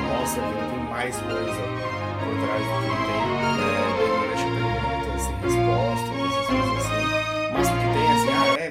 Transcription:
<<
  \new Staff \with { instrumentName = "Violin section" } { \time 3/4 \key aes \major \tempo 4 = 168 bes''4 aes''4 r4 | r8 f'''8 ees'''8. des'''16 c'''8 aes''8 | bes''8 c'''8 des'''4 c'''8. bes''16 | \key bes \minor r8 f'''8 ees'''8. des'''16 c'''4 |
bes''2~ bes''8 r8 | f''4 bes''4 des'''4 | c'''8. des'''16 ees'''4. r8 | f''4 bes''4 des'''4 | }
  \new Staff \with { instrumentName = "Violin section" } { \time 3/4 \key aes \major << { ees''4 c''8 bes'8. aes'16 g'8 | ees''2 c''4 | des''2 e''4 | \key bes \minor ees''4 des''4 f''4 |
f''2~ f''8 r8 | f'4 bes'4 des''4 | c''8. des''16 ees''4. r8 | f'4 bes'4 des''4 | } \\ { aes'4 r2 | aes'8 c''2~ c''8 | bes'4 bes'8 g'8 aes'4 | bes'4 c''2 |
bes'2~ bes'8 r8 | r2. | r2. | r2. | } >> }
  \new Staff \with { instrumentName = "Viola section" } { \time 3/4 \key aes \major << { ees'4 ees'4 ees'8 r8 | ees'4 g'4 f'4 | e'4 e'2 | \key bes \minor ges'8 aes'8 bes'4 a'8 f'8 |
f'2~ f'8 r8 | f'8 r2 r8 | f'8 r2 r8 | f'8 r2 r8 | } \\ { c'4 c'4 bes8 r8 | c'2 ees'4 | des'2 c'4 | bes2 c'4 |
des'2~ des'8 r8 | des'8 r2 r8 | c'8 r2 r8 | des'8 r2 r8 | } >> }
  \new Staff \with { instrumentName = "Cello section" } { \time 3/4 \key aes \major ees'2~ ees'8 r8 | f'4 ees'2 | des'2 e'4 | \key bes \minor ges'4 aes'4 a'4 |
bes'2~ bes'8 r8 | f4 bes4 des'4 | c'8. des'16 ees'4. r8 | f4 bes4 des'4 | }
  \new Staff \with { instrumentName = "Double bass section" } { \clef bass \time 3/4 \key aes \major ees,2 ees,8 r8 | aes,,4 bes,,4 g,,4 | aes,,4 bes,,4 aes,,4 | \key bes \minor ges,,4 f,,4 f,,4 |
bes,,4 des,4 c,4 | bes,,4 r2 | a,,4 r2 | bes,,4 r2 | }
>>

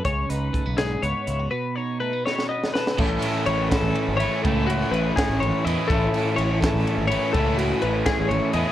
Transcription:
<<
  \new Staff \with { instrumentName = "Clean electric guitar" } { \time 6/8 \key a \lydian \tempo 4. = 83 cis''8 b'4 gis'8 cis''4 | b'8 cis''8 b'8 cis''8 dis''8 b'8 | a'4 cis''8 a'4 cis''8 | a'8 fis'8 b'8 gis'8 cis''8 dis''8 |
a'4 cis''8 a'4 cis''8 | a'8 fis'8 b'8 gis'8 cis''8 dis''8 | }
  \new Staff \with { instrumentName = "Clean electric guitar" } { \time 6/8 \key a \lydian << { r8 dis'8 a16 b8. b8 e'16 fis'16 | r8 dis'8 a16 b8. b8 a'8 | r8 e'4 cis'4 b'8 | r8 e'4 cis'4 b'8 |
r8 e'4 cis'4 b'8 | r8 e'4 cis'4 b'8 | } \\ { cis4. gis,4. | b,4. b,4. | a,4 e4 e4 | a,4 e4 e4 |
a,4 e4 e4 | a,4 e4 e4 | } >> }
  \new Staff \with { instrumentName = "Overdriven electric guitar" } { \time 6/8 \key a \lydian r2. | r2. | <a, e a cis' e'>2~ <a, e a cis' e'>8 <a, e a cis' e'>8 | <a, e a cis' e'>2~ <a, e a cis' e'>8 <a, e a cis' e'>8 |
<a, e a cis' e'>2~ <a, e a cis' e'>8 <a, e a cis' e'>8 | <a, e a cis' e'>2~ <a, e a cis' e'>8 <a, e a cis' e'>8 | }
  \new Staff \with { instrumentName = "Fingered electric bass" } { \clef bass \time 6/8 \key a \lydian cis,8 cis,8 r16 b,,8. cis,16 r16 cis,8 | r2. | a,,8 r8 a,,8. a,,16 r16 gis,,8 r16 | cis,4 a,,8 r16 a,,16 gis,,16 r16 e,16 r16 |
a,,8 r8 a,,8. a,,16 r16 gis,,8 r16 | cis,4 a,,8 r16 a,,16 gis,,16 r16 e,16 r16 | }
  \new DrumStaff \with { instrumentName = "Drums" } \drummode { \time 6/8 <hh bd>8 hh8 <hh bd>8 <hh sn>8 hh8 hh8 | r4. sn16 sn8 sn16 sn16 sn16 | <cymc bd>8 cymr8 cymr8 <bd cymr sn>8 cymr8 cymr8 | <bd cymr>8 cymr8 cymr8 <bd cymr sn>8 cymr8 cymr8 |
<bd cymr>8 cymr8 cymr8 <bd cymr sn>8 cymr8 cymr8 | <bd cymr>8 cymr8 cymr8 <bd cymr sn>8 cymr8 cymr8 | }
>>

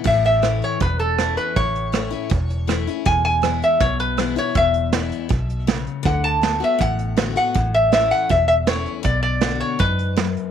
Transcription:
<<
  \new Staff \with { instrumentName = "Resonator guitar played with a steel bar" } { \time 4/4 \key a \major \tempo 4 = 160 e''8 e''4 cis''8 b'8 a'4 b'8 | cis''2.~ cis''8 r8 | gis''8 gis''4 e''8 cis''8 b'4 cis''8 | e''2.~ e''8 r8 |
fis''8 a''4 e''8 fis''4. fis''8~ | fis''8 e''8 e''8 fis''8 e''8 e''8 cis''8. r16 | d''8 d''4 cis''8 b'4. r8 | }
  \new Staff \with { instrumentName = "Steel-string acoustic guitar" } { \time 4/4 \key a \major << { r4 <e a cis' e'>4 r4 <e a cis' e'>4 | r4 <e a cis' e'>8 <cis' e'>8 r4 <e a cis' e'>8 <cis' e'>8 | r4 <e gis b e'>4 r4 <e gis b e'>8 <b e'>8 | r4 <e gis b e'>4 r2 |
r4 <d a b fis'>8 <b fis'>8 r4 <d a b fis'>8 <b fis'>8 | r4 <e a cis' e'>4 r4 <e a cis' e'>4 | r4 <d b d' fis'>4 r2 | } \\ { a,2 e,2 | a,2 e,2 | e,2 b,2 | e,2 b,4 cis4 |
d2 a,2 | a,2 e,2 | b,2 gis,4 fis,4 | } >> }
  \new Staff \with { instrumentName = "Fingered electric bass" } { \clef bass \time 4/4 \key a \major a,,2 e,,2 | a,,2 e,,2 | e,,2 b,,2 | e,,2 b,,2 |
d,2 a,,2 | a,,2 e,,2 | b,,2 fis,2 | }
  \new DrumStaff \with { instrumentName = "Drums" } \drummode { \time 4/4 <cymc bd>8 hh8 <hh ss>8 hh8 <hh bd>8 hh8 <hh ss>8 hh8 | <hh bd>8 hh8 <hh ss>8 hh8 <hh bd>8 hh8 <hh ss>8 hh8 | <hh bd>8 hh8 <hh ss>8 hh8 <hh bd>8 hh8 <hh ss>8 hh8 | <hh bd>8 hh8 <hh sn>8 hh8 <hh bd>8 hh8 <hh sn>8 hh8 |
<hh bd>8 hh8 <hh sn>8 hh8 <hh bd>8 hh8 <hh sn>8 hh8 | <hh bd>8 hh8 <hh sn>8 hh8 <hh bd>8 hh8 <hh sn>8 hh8 | <hh bd>8 hh8 <hh sn>8 hh8 <hh bd>8 hh8 <hh sn>8 hh8 | }
>>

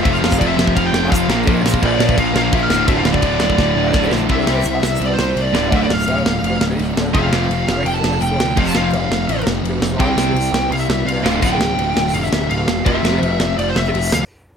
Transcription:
<<
  \new Staff \with { instrumentName = "Lead electric guitar" } { \time 4/4 \key d \minor \tempo 4 = 168 e''16 f''8. d''16 e''8. f''16 g''8. f''8. r16 | r4 d''4 f''8 f''8 e''16 f''8. | e''16 f''8 d''8. d''2 r8 | e''2 d''16 c''8. d''4 |
e''16 d''16 f''2 r4. | f''2 g''16 a''8. g''4 | f''16 a''16 f''2 r4. | g''2 f''16 e''8. f''4 |
g''2 f''16 e''8. f''4 | e''2 d''16 c''16 e''4 f''8 | }
  \new Staff \with { instrumentName = "Distorted electric guitar" } { \clef bass \time 4/4 \key d \minor <f, c f>8 <f, c f>8 <f, c f>8 <f, c f>8 <f, c f>8 <f, c f>8 <f, c f>8 <bes, f bes>8 | <bes, f bes>8 <bes, f bes>8 <bes, f bes>8 <bes, f bes>8 <bes, f bes>8 <bes, f bes>8 <bes, f bes>8 <d, a, d>8 | <d, a, d>8 <d, a, d>8 <d, a, d>8 <d, a, d>8 <d, a, d>8 <d, a, d>8 <d, a, d>8 <d, a, d>8 | <c g c' e' g' c''>2.~ <c g c' e' g' c''>8 <d, a, d a f'>8~ |
<d, a, d a f'>2.~ <d, a, d a f'>8 r8 | <f, c f a c' f'>1 | <f, c f a c' f'>1 | <c g c' e' g' c''>2.~ <c g c' e' g' c''>8 <d, a, d a f'>8~ |
<d, a, d a f'>2.~ <d, a, d a f'>8 r8 | <f, c f a c' f'>1 | }
  \new Staff \with { instrumentName = "Overdriven electric guitar" } { \clef bass \time 4/4 \key d \minor <f, c f>8 <f, c f>8 <f, c f>8 <f, c f>8 <f, c f>8 <f, c f>8 <f, c f>8 <bes, f bes>8 | <bes, f bes>8 <bes, f bes>8 <bes, f bes>8 <bes, f bes>8 <bes, f bes>8 <bes, f bes>8 <bes, f bes>8 <d, a, d>8 | <d, a, d>8 <d, a, d>8 <d, a, d>8 <d, a, d>8 <d, a, d>8 <d, a, d>8 <d, a, d>8 <d, a, d>8 | <c g c'>8 <c g c'>8 r2 r8 <d, a, d>8 |
<d, a, d>8 r2. r8 | <f, c f>8 <f, c f>8 r2. | <f, c f>8 <f, c f>8 r2. | <c g c'>8 <c g c'>8 r2 r8 <d, a, d>8 |
<d, a, d>8 r2. r8 | <f, c f>8 <f, c f>8 r2. | }
  \new Staff \with { instrumentName = "Overdriven electric guitar" } { \clef bass \time 4/4 \key d \minor <f, c f>8 <f, c f>8 <f, c f>8 <f, c f>8 <f, c f>8 <f, c f>8 <f, c f>8 <bes, f bes>8 | <bes, f bes>8 <bes, f bes>8 <bes, f bes>8 <bes, f bes>8 <bes, f bes>8 <bes, f bes>8 <bes, f bes>8 <d, a, d>8 | <d, a, d>8 <d, a, d>8 <d, a, d>8 <d, a, d>8 <d, a, d>8 <d, a, d>8 <d, a, d>8 <d, a, d>8 | <c g c'>8 <c g c'>8 r2 r8 <d, a, d>8 |
<d, a, d>8 r2. r8 | <f, c f>8 <f, c f>8 r2. | <f, c f>8 <f, c f>8 r2. | <c g c'>8 <c g c'>8 r2 r8 <d, a, d>8 |
<d, a, d>8 r2. r8 | <f, c f>8 <f, c f>8 r2. | }
  \new Staff \with { instrumentName = "Picked electric bass" } { \clef bass \time 4/4 \key d \minor f,,8 f,,8 f,,8 f,,8 f,,8 f,,8 f,,8 bes,,8 | bes,,4 bes,,8 bes,,8 bes,,8 bes,,8 bes,,8 d,,8 | d,,8 d,,8 d,,8 d,,8 d,,8 d,,8 d,,8 bes,,8 | c,8 c,8 c,8 c,8 c,8 c,8 c,8 d,,8 |
d,,8 d,,8 d,,8 d,,8 f,,8 d,,8 d,,8 d,,8 | f,,8 f,,8 f,,8 f,,8 f,,8 f,,8 f,,8 d,8 | f,,8 f,,8 f,,8 f,,8 a,,8 f,,8 f,,8 f,,8 | c,8 c,8 c,8 c,8 c,8 c,8 c,8 d,,8 |
d,,8 d,,8 d,,8 d,,8 f,,8 d,,8 d,,8 e,,8 | f,,8 f,,8 f,,8 f,,8 f,,8 f,,8 f,,8 d,8 | }
  \new DrumStaff \with { instrumentName = "Drums" } \drummode { \time 4/4 <cymc bd>8 sn16 bd16 <cymc bd>8 sn16 bd16 <cymc bd>8 sn8 <cymc bd>8 sn8 | <cymc bd>8 sn16 bd16 <cymc bd>8 sn16 bd16 <cymc bd>8 sn8 <cymc bd>8 sn8 | <cymc bd>8 sn16 bd16 <cymc bd>8 sn16 bd16 <bd sn>4 <bd sn>8 sn8 | <cymc bd>8 sn8 cymc8 sn8 cymc8 sn8 cymc8 sn8 |
<cymc bd>8 sn8 cymc8 sn8 cymc8 sn8 cymc8 sn8 | <cymc bd>8 sn8 cymc8 sn8 cymc8 sn8 cymc8 sn8 | <cymc bd>8 sn8 cymc8 sn8 cymc8 sn8 cymc8 sn8 | <cymc bd>8 sn8 cymc8 sn8 cymc8 sn8 cymc8 sn8 |
<cymc bd>8 sn8 cymc8 sn8 cymc8 sn8 cymc8 sn8 | <cymc bd>8 sn8 cymc8 sn8 cymc8 sn8 cymc8 sn8 | }
>>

